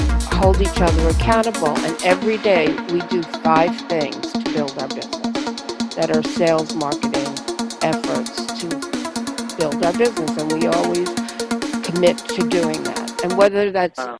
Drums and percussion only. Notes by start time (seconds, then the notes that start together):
0.09 cross-stick, closed hi-hat
0.20 open hi-hat
0.32 cross-stick, closed hi-hat
0.43 kick, closed hi-hat
0.54 cross-stick, closed hi-hat
0.65 open hi-hat
0.76 cross-stick, closed hi-hat
0.87 kick, snare, closed hi-hat
0.99 cross-stick, snare, closed hi-hat
1.10 kick, open hi-hat
1.21 cross-stick, closed hi-hat
1.32 closed hi-hat
1.43 closed hi-hat
1.54 open hi-hat
1.66 cross-stick, closed hi-hat
1.77 snare, clap, open hi-hat
1.88 closed hi-hat
1.99 open hi-hat
2.11 clap, closed hi-hat
2.22 closed hi-hat, crash
2.33 closed hi-hat
2.44 closed hi-hat
2.55 closed hi-hat
2.66 snare, closed hi-hat
2.78 closed hi-hat
2.89 closed hi-hat
3.00 closed hi-hat
3.11 closed hi-hat
3.23 closed hi-hat
3.34 closed hi-hat
3.45 closed hi-hat
3.56 snare, closed hi-hat
3.67 closed hi-hat
3.78 closed hi-hat
3.90 closed hi-hat
4.01 closed hi-hat
4.12 closed hi-hat
4.23 closed hi-hat
4.35 closed hi-hat
4.46 snare, closed hi-hat
4.57 closed hi-hat
4.68 closed hi-hat
4.79 closed hi-hat
4.90 closed hi-hat
5.02 closed hi-hat
5.13 closed hi-hat
5.24 closed hi-hat
5.35 snare, closed hi-hat
5.47 closed hi-hat
5.58 closed hi-hat
5.69 closed hi-hat
5.80 closed hi-hat
5.91 closed hi-hat
6.02 closed hi-hat
6.14 closed hi-hat
6.25 snare, closed hi-hat
6.36 closed hi-hat
6.47 closed hi-hat
6.58 closed hi-hat
6.69 closed hi-hat
6.81 closed hi-hat
6.92 closed hi-hat
7.03 closed hi-hat
7.14 snare, closed hi-hat
7.26 closed hi-hat
7.37 closed hi-hat
7.48 closed hi-hat
7.59 closed hi-hat
7.70 closed hi-hat
7.81 closed hi-hat
7.93 closed hi-hat
8.04 snare, closed hi-hat
8.15 closed hi-hat
8.26 closed hi-hat
8.38 closed hi-hat
8.49 closed hi-hat
8.60 closed hi-hat
8.71 closed hi-hat
8.82 closed hi-hat
8.93 snare, closed hi-hat
9.05 closed hi-hat
9.16 closed hi-hat
9.27 closed hi-hat
9.38 closed hi-hat
9.49 closed hi-hat
9.61 closed hi-hat
9.72 closed hi-hat
9.83 snare, closed hi-hat
9.94 closed hi-hat
10.05 closed hi-hat
10.17 closed hi-hat
10.28 closed hi-hat
10.39 closed hi-hat
10.50 closed hi-hat
10.61 closed hi-hat
10.72 snare, closed hi-hat
10.84 closed hi-hat
10.95 closed hi-hat
11.06 closed hi-hat
11.17 closed hi-hat
11.29 closed hi-hat
11.40 closed hi-hat
11.51 closed hi-hat
11.62 snare, closed hi-hat
11.73 closed hi-hat
11.84 closed hi-hat
11.96 closed hi-hat
12.07 closed hi-hat
12.18 closed hi-hat
12.29 closed hi-hat
12.41 closed hi-hat
12.52 snare, closed hi-hat
12.63 closed hi-hat
12.74 closed hi-hat
12.85 closed hi-hat
12.96 closed hi-hat
13.08 closed hi-hat
13.19 closed hi-hat
13.30 closed hi-hat
13.41 snare, closed hi-hat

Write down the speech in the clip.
hold each other accountable. And every day we do five things to build our business that are sales marketing efforts to build our business. And we always commit to doing that. And whether that's